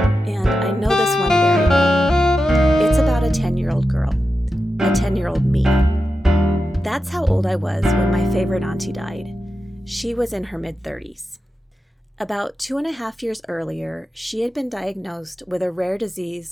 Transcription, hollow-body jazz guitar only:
0.46 F#3 A3 C4
1.54 F3 G#3
2.49 D#3 A#3
4.80 G3 D4 F4
5.65 G3 D4 F4
6.25 G3 D4 F4
7.83 G3 D4 F4

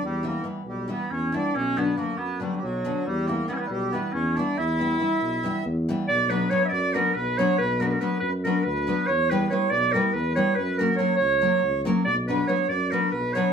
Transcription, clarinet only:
0.05 G3
0.28 A#3
0.68 G3
0.92 B3
1.11 C#4
1.35 D4
1.55 C#4
1.78 B3
1.98 A#3
2.18 B3
2.41 G3
2.55 G3
2.61 F#3
3.06 G3
3.28 A#3
3.48 B3
3.54 C#4
3.58 B3
3.67 G3
3.91 B3
4.13 C#4
4.36 D4
4.58 E4
6.08 D5
6.30 B4
6.50 C#5
6.65 D5 E5
6.94 A#4
7.14 B4
7.38 C#5
7.58 B4
7.80 A#4
7.86 B4
7.91 A#4
8.01 B4
8.20 B4
8.44 A#4
8.63 B4
9.06 C#5
9.30 B4
9.50 C#5
9.69 D5
9.92 A#4
10.13 B4
10.35 C#5
10.55 B4
10.78 A#4
10.96 C#5
11.16 C#5
12.05 D5
12.27 B4
12.47 C#5
12.69 D5
12.91 A#4
13.11 B4
13.34 C#5

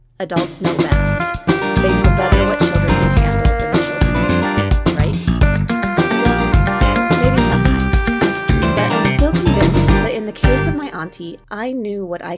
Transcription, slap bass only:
0.92 G1
1.34 muted slap bass stroke
1.76 A#1
2.04 G1
2.32 G2
2.75 G1
2.89 F1
3.02 F#1
3.17 G1
3.59 muted slap bass stroke
4.01 A#1
4.29 F2
4.57 G2
4.86 muted slap bass stroke
4.99 G1
5.27 A#1
5.41 G1
5.83 muted slap bass stroke
6.26 A#1
6.54 G1
6.81 G2
7.23 G1
7.37 A#1
7.51 B1
7.65 C2
8.07 muted slap bass stroke
8.49 D2
8.77 A#2
9.05 C3
9.46 C2
9.60 F1
9.74 F#1
9.89 G1
10.44 G1

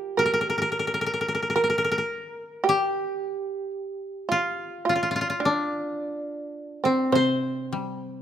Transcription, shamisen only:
Already playing: G4
0.17 A#4
0.65 B4
0.78 A#4
0.92 B4
1.05 A#4
1.56 A#4
2.64 G4
4.29 F4
4.85 F4
5.21 D4
5.40 D4
6.12 C#4
6.29 C4
6.84 C4
7.12 C5

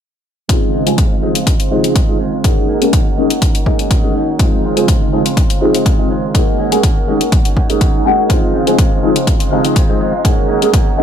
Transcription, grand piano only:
0.49 F3 G#3 C4 D#4
0.86 F3 G#3 C4 G#4
1.22 F3 G#3 C4 D#4
1.71 F3 G#3 C4 D#4
2.08 F3 G#3 C4 D#4
2.44 G#3 A#3 C#4 D#4
2.81 G#3 A#3 C#4 G#4
3.17 G#3 A#3 C#4 D#4
3.66 G#3 A#3 C#4 D#4
4.03 G#3 A#3 C#4 D#4
4.39 F3 G#3 C4 D#4
4.76 F3 G#3 C4 G#4
5.12 F3 G#3 C4 D#4
5.61 F3 G#3 C4 D#4
5.98 F3 G#3 C4 D#4
6.34 G#3 A#3 C#4 D#4
6.72 G#3 A#3 C#4 G#4
7.07 G#3 A#3 C#4 D#4
7.69 G#3 A#3 C#4 D#4
8.05 G#3 A#3 C#4 F#4
8.29 F3 G#3 C4 D#4
8.67 F3 G#3 C4 G#4
9.03 F3 G#3 C4 D#4
9.51 F3 G#3 C4 D#4
9.89 F3 G#3 C4 D#4
10.25 G#3 A#3 C#4 D#4
10.62 G#3 A#3 C#4 G#4
10.98 G#3 A#3 C#4 D#4

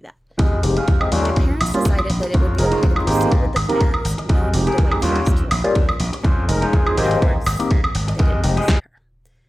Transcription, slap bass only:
0.39 F2
0.64 F1
0.77 muted slap bass stroke
0.88 F2
1.13 D#2
1.37 D#2
1.61 A#1
1.86 D#2
2.10 A#1
2.35 F2
2.59 F1
2.72 muted slap bass stroke
2.83 F2
3.07 G#1
3.32 G#2
3.45 muted slap bass stroke
3.56 G#1
3.69 muted slap bass stroke
3.81 G#2
4.05 G#1
4.30 F2
4.54 F1
4.67 muted slap bass stroke
4.79 F2
5.03 D#2
5.27 D#2
5.52 A#1
5.65 muted slap bass stroke
5.76 D#2
6.00 A#1
6.25 F2
6.49 F1
6.62 muted slap bass stroke
6.73 F2
6.98 G#1
7.22 G#2
7.36 muted slap bass stroke
7.46 G#1
7.60 muted slap bass stroke
7.71 G#2
7.95 G#1
8.20 F2
8.44 F1
8.57 muted slap bass stroke
8.69 F2

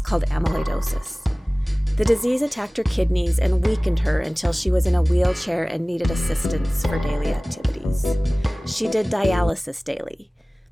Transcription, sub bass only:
0.07 F#1
0.47 E1
1.47 F#1
1.67 G1
2.86 A1
3.26 B1
3.66 A1
4.66 B1
4.86 C#2
6.05 E1
6.46 F#1
6.85 E1
7.86 F#1
8.06 G1
9.25 A1

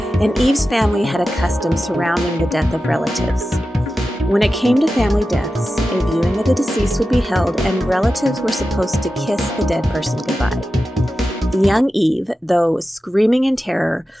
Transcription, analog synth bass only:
0.14 F#2
0.36 F#1
0.59 F#1
0.81 C#2
1.04 C#3
1.38 C#2
1.49 C#2
1.72 C#2
1.94 C#3
2.17 C#2
2.39 C#2
2.62 B1
2.84 B2
3.18 B1
3.29 B1
3.52 B1
3.75 B2
3.97 B1
4.20 B1
4.42 A#1
4.65 A#2
4.99 A#1
5.10 A#1
5.33 A#1
5.55 A#2
5.78 A#1
6.00 A#1
6.23 F#1
6.45 F#2
6.79 F#1
6.91 F#1
7.13 F#1
7.36 F#2
7.58 F#1
7.81 F#1
8.03 C#2
8.26 C#3
8.60 C#2
8.71 C#2
8.94 C#2
9.16 C#3
9.39 C#2
9.61 C#2
9.84 B1
10.06 B2
10.40 B1
10.51 B1
10.74 B1
10.97 B2
11.19 B1
11.41 B1
11.64 C#2

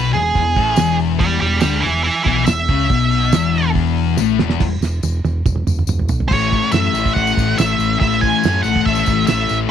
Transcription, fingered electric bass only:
Already playing: B1
0.13 E1
0.36 E1
0.57 A1
0.79 E1
1.21 E1
1.42 E1
1.62 D2
1.83 E1
2.26 B1
2.47 E1
2.69 C#2
2.91 B1
3.33 E1
4.18 A1
4.40 E1
4.62 E1
4.81 E1
5.03 E1
5.24 E1
5.46 E1
5.67 E1
5.87 E1
6.09 B1
6.31 A1
6.73 F#2
6.94 A1
7.16 A1
7.38 A1
7.59 A1
7.79 A1
8.01 A1
8.45 F#2
8.65 A1
8.86 A1
9.08 A1
9.30 A1
9.51 A1

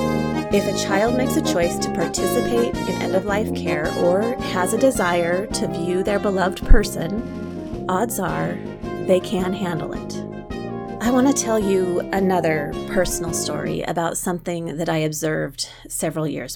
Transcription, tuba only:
Already playing: D#2
0.51 G#1
1.06 D#2
1.62 C#2
2.17 G#1
2.73 A#1
3.28 F2
3.83 A#1
4.39 A#1
4.95 C2
5.50 C2
6.06 F2
6.61 C2
7.17 F2
7.72 C2
8.28 G#1
8.83 G#1
9.38 G#1
9.94 G#1
10.49 A#1
11.05 A#1
11.61 C2
12.17 G1
12.72 C#2
13.27 G#1

